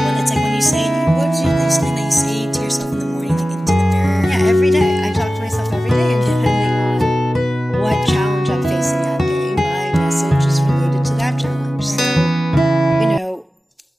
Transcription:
Already playing: C#3 B3 C#4 A4
0.36 G#4
0.65 D#4
0.72 E4
1.07 E3
1.44 C#3 E4
1.82 G#4
2.17 C#4
2.55 B3
2.92 C#4
3.29 E3
3.67 F#2 G#4
4.04 C#4
4.23 F#4
4.41 C#4
4.81 G#4
5.15 G#2 A4
5.52 A2
5.72 F#4
5.89 B2 B4
6.27 D#4
6.46 G#4
6.64 F#4
7.01 A4
7.35 B4
7.73 B3
7.91 G#4
8.08 C#3 F#4
8.48 B3
8.64 E4
8.85 C#4
9.20 F#4
9.57 G#4
9.93 E3 C#4
10.31 C#3
10.69 B3
11.05 B3
11.44 B3
11.79 G#3
11.98 B3
12.16 E3
12.53 C#3 E4
12.91 C#4

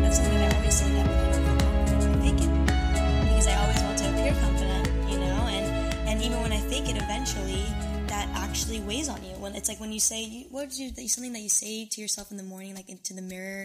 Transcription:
Already playing: C#2 C#3 E3 G#3 C#4 E4 G#4
0.00 E5
0.11 G#4, shaker
0.24 G#3 G#4, mid tom, shaker
0.37 G#5
0.51 B4, finger snap, kick, shaker
0.64 G#4, mid tom
0.78 C#4 G#4, shaker
0.91 G#4
1.05 E4 G#4 C#5, kick, mid tom
1.19 G#5
1.32 C#4 B4, shaker
1.46 G#4, mid tom
1.60 G#3 G#4, finger snap, kick, shaker
1.73 G#4
1.86 G#3 G#4, mid tom, shaker
2.00 G#5, shaker
2.13 C#4 B4, kick
2.27 G#4, mid tom, shaker
2.40 E4, shaker
2.55 C#5
2.68 C#4 G#4 F#5, finger snap, kick, mid tom, shaker
2.82 E5
2.95 G#3 E5, shaker
3.09 E5, mid tom
3.22 A1 C#3 E3 A3 A4, kick, mid tom
3.36 A4
3.48 A4 F#5, shaker
3.62 A5, mid tom
3.76 C#4 E5 A5, finger snap, kick, shaker
3.89 A4
4.03 E4 A4, mid tom, shaker
4.17 A4, shaker
4.30 C#4 A4 C#5, kick
4.43 A5, mid tom, shaker
4.57 A3 A5, shaker
4.70 A4
4.84 A4 B4, finger snap, kick, mid tom, shaker
4.97 A4
5.11 C#4 A4 C#5, shaker
5.25 A5, mid tom
5.38 E4 E5 A5, kick
5.52 A4
5.65 C#4 A4, mid tom, shaker
5.79 A4
5.92 A3 A4, finger snap, kick, shaker
6.05 A5, mid tom
6.18 A3 E5 A5, shaker
6.32 A4, shaker
6.45 C#4 A4, kick, mid tom
6.59 A4, shaker
6.72 E4 A4, shaker
6.86 A5, mid tom
7.00 C#4 G#5 A5, finger snap, kick, shaker
7.12 A4
7.27 A3 A4 F#5, mid tom, shaker
7.40 A4
7.54 C#2 G#3 E4 G#4, kick
7.67 G#5, mid tom
7.81 E5 G#5, shaker
7.94 G#4
8.07 C#4 G#4 F#5, finger snap, kick, mid tom, shaker
8.21 G#4
8.35 E4 G#4, shaker
8.48 G#5, mid tom, shaker
8.61 C#4 E5 G#5, kick
8.74 G#4, shaker
8.88 G#3 G#4, mid tom, shaker
9.01 G#4
9.15 G#4, finger snap, kick, shaker
9.29 G#5, mid tom
9.43 C#4 G#5, shaker
9.56 G#4
9.70 E4 G#4, kick, mid tom
9.84 G#4
9.98 C#4 G#4, shaker
10.11 G#5, mid tom, shaker
10.24 G#3 G#5, finger snap, kick, shaker
10.38 G#4
10.51 G#3 G#4, mid tom, shaker
10.65 G#4, shaker
10.78 C#4 G#4, kick
10.92 G#5, mid tom, shaker
11.05 E4 G#5, shaker
11.18 G#4, shaker
11.32 C#4 G#4, finger snap, kick, mid tom, shaker
11.46 G#4
11.59 G#3 G#4, shaker
11.73 G#5, mid tom

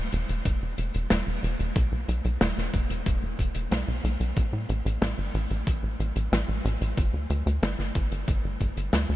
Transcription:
0.12 E1, closed hi-hat
0.29 E1, closed hi-hat
0.45 E1, kick, closed hi-hat
0.62 E1
0.78 E1, closed hi-hat
0.94 E1, closed hi-hat
1.10 E1, snare, closed hi-hat
1.27 E1
1.43 E1, closed hi-hat
1.59 E1, closed hi-hat
1.76 B1, kick, closed hi-hat
1.92 B1
2.08 B1, closed hi-hat
2.25 B1, closed hi-hat
2.41 E1, snare, closed hi-hat
2.57 E1, snare
2.74 E1, kick, closed hi-hat
2.90 E1, closed hi-hat
3.06 E1, kick, closed hi-hat
3.23 E1
3.39 E1, kick, closed hi-hat
3.55 E1, closed hi-hat
3.71 B1, snare, closed hi-hat
3.88 B1
4.04 B1, closed hi-hat
4.20 B1, closed hi-hat
4.37 A1, kick, closed hi-hat
4.53 A2
4.69 A1, closed hi-hat
4.85 A1, closed hi-hat
5.02 A1, snare, closed hi-hat
5.18 G1
5.34 A1, closed hi-hat
5.50 A1, closed hi-hat
5.67 A1, kick, closed hi-hat
5.83 A1
6.00 A1, closed hi-hat
6.16 A1, closed hi-hat
6.32 A1, snare, closed hi-hat
6.48 A1
6.65 A1, closed hi-hat
6.81 A1, closed hi-hat
6.98 G1, kick, closed hi-hat
7.14 D2
7.30 D2, closed hi-hat
7.46 D2, closed hi-hat
7.63 G1, snare, closed hi-hat
7.79 G1, snare
7.95 G1, kick, closed hi-hat
8.12 G1, closed hi-hat
8.28 G1, kick, closed hi-hat
8.44 G1
8.60 G1, kick, closed hi-hat
8.77 G1, closed hi-hat
8.93 D2, snare, closed hi-hat
9.09 D2

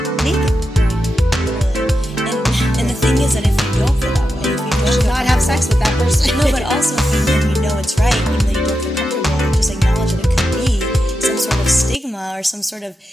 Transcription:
Already playing: D3 F#3 A3 C4 D4 F#4 A4, downlifter
0.05 B4, closed hi-hat
0.19 D2 A4, snare, clap, closed hi-hat
0.33 A3 C4 D4 F#4 A4, closed hi-hat
0.48 kick, closed hi-hat
0.62 closed hi-hat
0.76 A1 G3 A3 C4 E4 G4 A4, kick, closed hi-hat
0.90 closed hi-hat
1.04 closed hi-hat
1.18 E2 B4, kick, closed hi-hat
1.32 A3 C4 E4 G4 A4, snare, clap, closed hi-hat
1.47 A1 B4, closed hi-hat
1.61 kick, closed hi-hat
1.75 A3 C4 E4 G4 A4 C5, closed hi-hat
1.89 C5, kick, closed hi-hat
2.04 closed hi-hat
2.17 A3 C4 E4 G4 A4, closed hi-hat
2.32 B4, closed hi-hat
2.45 B1, snare, clap, closed hi-hat
2.60 A3 C4 E4 G4 A4, closed hi-hat
2.74 closed hi-hat
2.89 closed hi-hat
3.02 C2 B3 C4 E4 G4 A4 B4, closed hi-hat
3.17 closed hi-hat
3.31 closed hi-hat
3.45 G2 G4, kick, closed hi-hat
3.59 B3 C4 E4 G4 B4, snare, clap, closed hi-hat
3.73 C2 B4, closed hi-hat
3.87 kick, closed hi-hat
4.02 B3 C4 E4 G4 B4 C5, closed hi-hat
4.15 B4, kick, closed hi-hat
4.30 closed hi-hat
4.44 B3 C4 E4 G4 B4, closed hi-hat
4.58 A4, closed hi-hat
4.72 C2 B4, snare, clap, closed hi-hat
4.86 B3 C4 E4 G4 B4, closed hi-hat
5.01 kick, open hi-hat
5.15 closed hi-hat
5.29 E2 D3 B3 D4 E4 G4 A4 B4, kick, closed hi-hat
5.43 closed hi-hat
5.57 closed hi-hat
5.71 B1 B4, kick, closed hi-hat
5.85 B3 D4 E4 G4 B4, snare, clap, closed hi-hat
5.99 E2 B4, closed hi-hat
6.14 kick, closed hi-hat
6.28 B3 D4 E4 G4 B4 D5, closed hi-hat
6.42 D5, kick, closed hi-hat
6.56 closed hi-hat
6.70 B3 D4 E4 G4 B4, closed hi-hat
6.84 B4, closed hi-hat
6.98 C#2, snare, clap, closed hi-hat
7.13 B3 D4 E4 G4 B4, closed hi-hat
7.27 D2 F#3 A3 C4 D4 F#4 A4 C5, closed hi-hat
7.41 closed hi-hat
7.55 A4, closed hi-hat
7.70 closed hi-hat
7.84 closed hi-hat
7.97 A1 B4, kick, closed hi-hat
8.11 C4 D4 F#4 A4 C5, snare, clap, closed hi-hat
8.26 D2 B4, closed hi-hat
8.40 kick, closed hi-hat
8.54 C4 D4 F#4 A4 C5 D5, closed hi-hat
8.68 C5, closed hi-hat
8.83 closed hi-hat
8.97 C4 D4 F#4 A4 C5, closed hi-hat
9.11 B4, closed hi-hat
9.24 D2 A4, snare, clap, closed hi-hat
9.39 C4 D4 F#4 A4 B4, closed hi-hat
9.53 kick, closed hi-hat
9.68 closed hi-hat
9.81 A1 G3 C4 E4 G4 A4 C5, kick, closed hi-hat
9.96 closed hi-hat
10.10 closed hi-hat
10.24 E2 B4, kick, closed hi-hat
10.38 C4 E4 G4 A4 C5, snare, clap, closed hi-hat
10.52 A1 B4, closed hi-hat
10.66 kick, closed hi-hat
10.81 C4 E4 G4 A4 C5, closed hi-hat
10.95 C5, kick, closed hi-hat
11.09 closed hi-hat
11.23 C4 E4 G4 A4 C5, closed hi-hat
11.37 B4, closed hi-hat
11.51 B1, snare, clap, closed hi-hat
11.66 C4 E4 G4 A4 C5, closed hi-hat
11.80 closed hi-hat

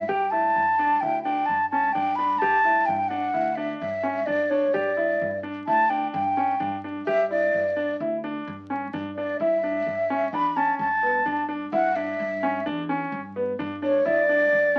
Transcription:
0.08 G2 G4 G5
0.31 E4 A5
0.56 G2
0.79 D4
1.00 D2 E4 G5
1.23 D4 G5
1.46 G2 A5
1.70 C#4 A5
1.93 G2 D4 G5
2.16 D4 B5
2.39 G2 G4 A5
2.65 E4
2.86 G2 G5
3.08 D4 F#5
3.34 D2 E4
3.55 D4 E5
3.79 G2 E5
4.03 C#4
4.26 G2 D4 D5
4.50 D4 C#5
4.73 G2 G4 D5
4.97 E4
5.21 G2
5.43 D4
5.67 D2 E4 A5
5.89 D4 G5
6.12 G2 G5
6.37 C#4
6.60 G2 D4
6.84 D4
7.07 G2 G4 E5
7.30 E4 D5
7.54 G2
7.76 D4
8.00 D2 E4
8.24 D4
8.47 G2
8.70 C#4
8.93 G2 D4
9.16 D4 D5
9.40 G2 E4 E5
9.63 D4
9.86 G2
10.10 C#4
10.33 E2 D4 B5
10.56 C#4 A5
10.79 G2 A5
11.03 B3
11.26 G2 D4
11.49 D4
11.72 G2 E4 F#5
11.96 D4 E5
12.20 G2
12.43 C#4
12.66 E2 D4
12.89 C#4
13.12 G2
13.36 B3
13.59 G2 D4
13.82 D4 C#5
14.05 G2 E4 D5
14.29 D4
14.53 G2

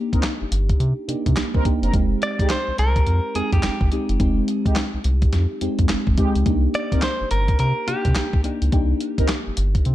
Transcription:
Already playing: A#3 D4 D#4 G4
0.13 G1 C4 D#4 A#4, kick, closed hi-hat
0.23 snare, clap, closed hi-hat
0.41 G1
0.52 G1, closed hi-hat
0.69 kick, closed hi-hat
0.80 C3, closed hi-hat
1.08 C3 A#3 D4 D#4 G4, closed hi-hat
1.26 C3, kick, closed hi-hat
1.36 C2, snare, clap, closed hi-hat
1.54 C2 C4 D#4 A#4, kick
1.65 A#3 D4 D#4 G4, kick, closed hi-hat
1.82 F#1 C4 D#4 A#4, closed hi-hat
1.93 F1 G#3 C4 D#4 G4, kick, closed hi-hat
2.22 D5, closed hi-hat
2.39 C2 G#3 D#4 G4, kick, closed hi-hat
2.49 C5, snare, clap, closed hi-hat
2.68 C2
2.78 C2 A#4, closed hi-hat
2.96 kick, closed hi-hat
3.07 F2, closed hi-hat
3.35 F2 G#3 C4 D#4 G4 G#4, closed hi-hat
3.52 F2 G4, kick, closed hi-hat
3.63 G1, snare, clap, closed hi-hat
3.81 G1, kick
3.91 G#3 C4 D#4 G4, closed hi-hat
4.09 F#1, closed hi-hat
4.20 F1 G#3 C4 D#4 G4, kick, closed hi-hat
4.48 closed hi-hat
4.65 C2 G#3 D#4 G4, kick, closed hi-hat
4.75 snare, clap, closed hi-hat
4.94 C2
5.04 C2, closed hi-hat
5.22 kick, closed hi-hat
5.33 F2, snare, closed hi-hat
5.61 F2 G#3 C4 D#4 G4, closed hi-hat
5.79 F2, kick, closed hi-hat
5.89 G1, snare, clap, closed hi-hat
6.07 G1, kick
6.17 G#3 C4 D#4 G4, kick, closed hi-hat
6.35 C#2, closed hi-hat
6.46 C2 A#3 D4 D#4 G4, kick, closed hi-hat
6.74 D5, closed hi-hat
6.92 G1 C4 D#4 A#4, kick, closed hi-hat
7.02 C5, snare, clap, closed hi-hat
7.21 G1
7.31 G1 A#4, closed hi-hat
7.48 kick, closed hi-hat
7.59 C3 A#4, closed hi-hat
7.87 C3 A#3 D4 D#4 G4, closed hi-hat
8.05 C3, kick, closed hi-hat
8.15 C2, snare, clap, closed hi-hat
8.33 C2, kick
8.44 A#3 D4 D#4 G4, closed hi-hat
8.62 C#2, closed hi-hat
8.72 C2 A#3 D4 D#4 G4, kick, closed hi-hat
9.01 closed hi-hat
9.18 G1 C4 D#4 A#4, kick, closed hi-hat
9.28 snare, clap, closed hi-hat
9.47 G1
9.57 G1, closed hi-hat
9.75 kick, closed hi-hat
9.85 C3, closed hi-hat

